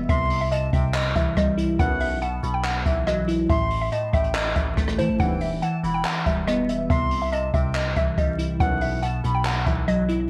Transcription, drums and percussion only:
0.09 kick loud
0.09 closed hi-hat medium
0.30 open hi-hat medium
0.52 closed hi-hat medium
0.73 kick loud
0.73 closed hi-hat medium
0.94 clap loud
0.94 closed hi-hat medium
1.15 kick medium
1.15 closed hi-hat medium
1.37 kick loud
1.37 cross-stick medium
1.37 closed hi-hat medium
1.58 closed hi-hat medium
1.79 kick loud
1.79 closed hi-hat medium
2.00 open hi-hat medium
2.22 closed hi-hat medium
2.43 closed hi-hat medium
2.64 clap loud
2.64 closed hi-hat medium
2.85 kick medium
2.85 closed hi-hat medium
3.07 cross-stick medium
3.07 closed hi-hat medium
3.28 closed hi-hat medium
3.50 kick loud
3.50 closed hi-hat medium
3.70 open hi-hat medium
3.92 closed hi-hat medium
4.13 kick loud
4.13 closed hi-hat medium
4.24 closed hi-hat soft
4.34 clap loud
4.34 closed hi-hat medium
4.56 kick medium
4.56 closed hi-hat medium
4.77 kick loud
4.77 cross-stick medium
4.77 closed hi-hat medium
4.88 cross-stick medium
4.99 closed hi-hat medium
5.20 kick loud
5.20 closed hi-hat medium
5.41 open hi-hat medium
5.62 closed hi-hat medium
5.84 closed hi-hat medium
6.05 clap loud
6.05 closed hi-hat medium
6.26 kick medium
6.26 closed hi-hat medium
6.47 cross-stick medium
6.47 closed hi-hat medium
6.69 closed hi-hat medium
6.90 kick loud
6.90 closed hi-hat medium
7.11 open hi-hat medium
7.33 closed hi-hat medium
7.54 kick loud
7.54 closed hi-hat medium
7.75 clap loud
7.75 closed hi-hat medium
7.96 kick medium
7.96 closed hi-hat medium
8.18 kick loud
8.18 closed hi-hat medium
8.39 closed hi-hat medium
8.60 kick loud
8.60 closed hi-hat medium
8.81 open hi-hat medium
9.03 closed hi-hat medium
9.24 closed hi-hat medium
9.45 clap loud
9.45 closed hi-hat medium
9.66 kick medium
9.66 closed hi-hat medium
9.88 closed hi-hat medium
10.09 closed hi-hat medium

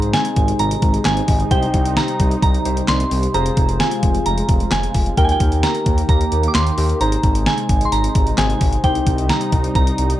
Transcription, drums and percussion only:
0.02 closed hi-hat medium
0.13 snare loud
0.13 closed hi-hat medium
0.25 closed hi-hat soft
0.36 kick medium
0.36 closed hi-hat medium
0.48 closed hi-hat medium
0.59 closed hi-hat medium
0.71 closed hi-hat medium
0.82 kick loud
0.82 closed hi-hat medium
0.94 closed hi-hat soft
1.05 snare loud
1.05 clap medium
1.05 closed hi-hat medium
1.17 closed hi-hat soft
1.28 kick medium
1.28 open hi-hat medium
1.40 closed hi-hat soft
1.51 kick loud
1.51 closed hi-hat medium
1.63 closed hi-hat medium
1.74 kick medium
1.74 closed hi-hat medium
1.85 closed hi-hat medium
1.97 snare loud
1.97 closed hi-hat medium
2.08 closed hi-hat soft
2.20 kick medium
2.20 closed hi-hat medium
2.31 closed hi-hat medium
2.42 kick loud
2.42 closed hi-hat medium
2.54 closed hi-hat medium
2.65 closed hi-hat medium
2.77 closed hi-hat soft
2.88 snare loud
2.88 clap medium
2.88 closed hi-hat medium
3.00 closed hi-hat medium
3.11 open hi-hat medium
3.23 closed hi-hat soft
3.34 closed hi-hat medium
3.46 closed hi-hat medium
3.57 kick medium
3.57 closed hi-hat medium
3.69 closed hi-hat medium
3.80 snare loud
3.80 closed hi-hat medium
3.91 closed hi-hat soft
4.03 kick medium
4.03 closed hi-hat medium
4.15 closed hi-hat medium
4.26 closed hi-hat medium
4.38 closed hi-hat medium
4.49 kick loud
4.49 closed hi-hat medium
4.60 closed hi-hat soft
4.71 snare loud
4.71 clap medium
4.71 closed hi-hat medium
4.83 closed hi-hat medium
4.94 kick medium
4.94 open hi-hat medium
5.06 closed hi-hat soft
5.17 kick loud
5.17 closed hi-hat medium
5.29 closed hi-hat medium
5.40 kick medium
5.40 closed hi-hat medium
5.52 closed hi-hat medium
5.63 snare loud
5.63 closed hi-hat medium
5.75 closed hi-hat soft
5.86 kick medium
5.86 closed hi-hat medium
5.98 closed hi-hat medium
6.09 kick loud
6.09 closed hi-hat medium
6.21 closed hi-hat medium
6.32 closed hi-hat medium
6.43 closed hi-hat soft
6.55 snare loud
6.55 clap medium
6.55 closed hi-hat medium
6.67 closed hi-hat soft
6.78 open hi-hat medium
6.89 closed hi-hat soft
7.01 closed hi-hat medium
7.12 closed hi-hat medium
7.23 kick medium
7.23 closed hi-hat medium
7.35 closed hi-hat medium
7.46 snare loud
7.46 closed hi-hat medium
7.58 closed hi-hat soft
7.69 kick medium
7.69 closed hi-hat medium
7.81 closed hi-hat medium
7.92 closed hi-hat medium
8.04 closed hi-hat medium
8.15 kick medium
8.15 closed hi-hat medium
8.27 closed hi-hat medium
8.38 snare loud
8.38 clap medium
8.38 closed hi-hat medium
8.50 closed hi-hat soft
8.61 kick medium
8.61 open hi-hat medium
8.73 closed hi-hat soft
8.84 kick loud
8.84 closed hi-hat medium
8.95 closed hi-hat medium
9.07 kick medium
9.07 closed hi-hat medium
9.18 closed hi-hat medium
9.29 snare loud
9.29 closed hi-hat medium
9.41 closed hi-hat soft
9.52 kick medium
9.52 closed hi-hat medium
9.64 closed hi-hat medium
9.75 kick loud
9.75 closed hi-hat medium
9.87 closed hi-hat medium
9.98 closed hi-hat medium
10.10 closed hi-hat soft

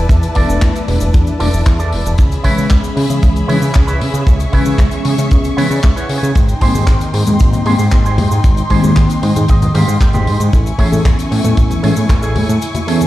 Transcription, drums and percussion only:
0.09 kick loud
0.09 closed hi-hat medium
0.09 cabasa medium
0.23 closed hi-hat soft
0.23 cabasa soft
0.35 kick medium
0.35 open hi-hat medium
0.50 cabasa medium
0.61 kick loud
0.61 clap loud
0.61 closed hi-hat medium
0.61 cabasa medium
0.76 closed hi-hat medium
0.76 cabasa medium
0.88 open hi-hat loud
1.01 closed hi-hat medium
1.01 cabasa medium
1.14 kick loud
1.14 closed hi-hat medium
1.14 cabasa medium
1.27 closed hi-hat soft
1.27 cabasa soft
1.40 open hi-hat loud
1.54 cabasa medium
1.66 kick loud
1.66 clap loud
1.66 closed hi-hat medium
1.66 cabasa medium
1.79 closed hi-hat medium
1.79 cabasa soft
1.92 open hi-hat medium
2.06 closed hi-hat soft
2.06 cabasa medium
2.18 kick loud
2.18 closed hi-hat medium
2.18 cabasa medium
2.32 closed hi-hat medium
2.32 cabasa soft
2.44 kick medium
2.44 open hi-hat loud
2.58 cabasa medium
2.70 kick loud
2.70 clap loud
2.70 closed hi-hat medium
2.70 cabasa medium
2.84 closed hi-hat medium
2.84 cabasa soft
2.97 open hi-hat loud
3.10 closed hi-hat medium
3.10 cabasa medium
3.23 kick loud
3.23 closed hi-hat medium
3.23 cabasa medium
3.36 closed hi-hat soft
3.36 cabasa soft
3.49 open hi-hat loud
3.62 cabasa medium
3.74 kick loud
3.74 clap loud
3.74 closed hi-hat medium
3.74 cabasa medium
3.88 closed hi-hat soft
3.88 cabasa soft
4.01 open hi-hat loud
4.14 closed hi-hat soft
4.14 cabasa medium
4.27 kick loud
4.27 closed hi-hat medium
4.27 cabasa medium
4.40 closed hi-hat medium
4.40 cabasa medium
4.53 kick medium
4.53 open hi-hat medium
4.65 cabasa medium
4.78 kick loud
4.78 clap loud
4.78 closed hi-hat medium
4.78 cabasa medium
4.91 closed hi-hat medium
4.91 cabasa soft
5.05 open hi-hat loud
5.18 closed hi-hat medium
5.18 cabasa medium
5.31 kick loud
5.31 closed hi-hat medium
5.31 cabasa medium
5.44 closed hi-hat soft
5.44 cabasa soft
5.58 open hi-hat loud
5.71 cabasa medium
5.83 kick loud
5.83 clap loud
5.83 closed hi-hat medium
5.83 cabasa medium
5.97 closed hi-hat medium
5.97 cabasa soft
6.09 open hi-hat loud
6.23 closed hi-hat soft
6.23 cabasa medium
6.35 kick loud
6.35 closed hi-hat medium
6.35 cabasa medium
6.48 closed hi-hat soft
6.48 cabasa soft
6.61 kick medium
6.61 open hi-hat loud
6.75 high conga medium
6.75 cabasa medium
6.87 kick loud
6.87 clap loud
6.87 closed hi-hat medium
6.87 cabasa medium
7.01 closed hi-hat medium
7.01 cabasa soft
7.14 open hi-hat loud
7.27 closed hi-hat medium
7.27 low conga medium
7.27 cabasa medium
7.39 kick loud
7.39 closed hi-hat medium
7.39 cabasa medium
7.53 closed hi-hat medium
7.53 low conga medium
7.53 cabasa medium
7.66 open hi-hat loud
7.79 cabasa medium
7.91 kick loud
7.91 clap loud
7.91 closed hi-hat medium
7.91 cabasa medium
8.05 closed hi-hat soft
8.05 cabasa soft
8.18 open hi-hat medium
8.18 high conga medium
8.31 closed hi-hat soft
8.31 cabasa medium
8.44 kick loud
8.44 closed hi-hat medium
8.44 cabasa medium
8.57 closed hi-hat medium
8.57 cabasa soft
8.70 kick medium
8.70 open hi-hat medium
8.84 high conga medium
8.84 cabasa medium
8.96 kick loud
8.96 clap loud
8.96 closed hi-hat medium
8.96 cabasa medium
9.10 closed hi-hat medium
9.10 cabasa medium
9.23 open hi-hat loud
9.36 closed hi-hat medium
9.36 low conga medium
9.36 cabasa medium
9.48 kick loud
9.48 closed hi-hat medium
9.48 cabasa medium
9.62 closed hi-hat medium
9.62 low conga medium
9.62 cabasa soft
9.75 open hi-hat loud
9.89 cabasa medium
10.01 kick loud
10.01 clap loud
10.01 closed hi-hat medium
10.01 cabasa medium
10.13 closed hi-hat soft
10.13 high conga medium
10.13 cabasa medium
10.27 open hi-hat medium
10.40 closed hi-hat soft
10.40 cabasa medium
10.53 kick loud
10.53 closed hi-hat medium
10.53 cabasa medium
10.66 closed hi-hat medium
10.66 cabasa soft
10.79 kick medium
10.79 open hi-hat loud
10.93 high conga medium
10.93 cabasa medium
11.05 kick loud
11.05 clap loud
11.05 closed hi-hat medium
11.05 cabasa medium
11.19 closed hi-hat medium
11.19 cabasa medium
11.32 open hi-hat loud
11.44 closed hi-hat medium
11.44 low conga medium
11.44 cabasa medium
11.57 kick loud
11.57 closed hi-hat medium
11.57 cabasa medium
11.70 closed hi-hat medium
11.70 low conga medium
11.70 cabasa soft
11.84 open hi-hat loud
11.96 cabasa medium
12.09 kick loud
12.09 clap loud
12.09 closed hi-hat medium
12.09 cabasa medium
12.23 closed hi-hat medium
12.23 cabasa medium
12.36 open hi-hat medium
12.36 high conga medium
12.49 closed hi-hat medium
12.49 cabasa medium
12.62 closed hi-hat medium
12.62 cabasa medium
12.75 closed hi-hat medium
12.75 high conga medium
12.75 cabasa medium
12.88 open hi-hat loud
13.01 closed hi-hat medium
13.01 high conga medium
13.01 cabasa medium

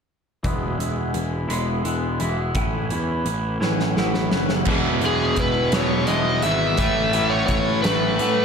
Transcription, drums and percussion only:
0.44 kick medium
0.44 closed hi-hat medium
0.80 closed hi-hat medium
1.14 closed hi-hat soft
1.50 closed hi-hat medium
1.85 closed hi-hat soft
2.20 closed hi-hat medium
2.55 kick medium
2.55 closed hi-hat medium
2.90 closed hi-hat medium
3.26 closed hi-hat medium
3.62 snare medium
3.80 snare soft
3.97 snare medium
4.14 snare soft
4.32 snare medium
4.49 snare medium
4.65 kick loud
4.65 crash medium
5.01 closed hi-hat medium
5.36 kick medium
5.36 closed hi-hat medium
5.72 snare loud
5.72 closed hi-hat medium
6.07 closed hi-hat medium
6.42 closed hi-hat medium
6.77 kick loud
6.77 closed hi-hat medium
7.13 closed hi-hat medium
7.48 kick medium
7.48 closed hi-hat medium
7.84 snare loud
7.84 closed hi-hat medium
8.19 closed hi-hat medium

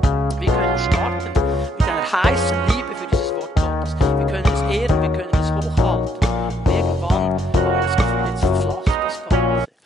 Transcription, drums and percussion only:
0.03 kick loud
0.03 closed hi-hat medium
0.32 closed hi-hat soft
0.47 kick medium
0.47 closed hi-hat medium
0.92 kick loud
0.92 cross-stick loud
0.92 closed hi-hat medium
1.20 closed hi-hat soft
1.35 kick medium
1.35 closed hi-hat medium
1.64 closed hi-hat soft
1.80 kick loud
1.80 closed hi-hat medium
2.09 closed hi-hat medium
2.24 kick medium
2.24 closed hi-hat medium
2.54 closed hi-hat soft
2.69 kick loud
2.69 cross-stick loud
2.69 closed hi-hat loud
2.97 closed hi-hat soft
3.13 kick medium
3.13 closed hi-hat medium
3.41 closed hi-hat soft
3.57 kick loud
3.57 closed hi-hat loud
3.86 closed hi-hat soft
4.01 kick medium
4.01 closed hi-hat medium
4.45 kick loud
4.45 cross-stick loud
4.45 closed hi-hat medium
4.73 closed hi-hat soft
4.88 kick medium
4.88 closed hi-hat medium
5.33 kick loud
5.33 cross-stick medium
5.33 closed hi-hat medium
5.62 closed hi-hat medium
5.77 kick medium
5.77 closed hi-hat medium
6.06 closed hi-hat soft
6.22 kick loud
6.22 cross-stick loud
6.22 closed hi-hat loud
6.50 closed hi-hat soft
6.66 kick medium
6.66 open hi-hat medium
7.10 kick loud
7.10 closed hi-hat medium
7.38 closed hi-hat soft
7.54 kick medium
7.54 closed hi-hat medium
7.82 closed hi-hat soft
7.98 kick loud
7.98 cross-stick loud
7.98 closed hi-hat medium
8.26 closed hi-hat soft
8.41 kick medium
8.41 closed hi-hat medium
8.70 closed hi-hat soft
8.86 kick loud
8.86 cross-stick medium
8.86 closed hi-hat medium
9.15 closed hi-hat medium
9.31 kick loud
9.31 closed hi-hat medium

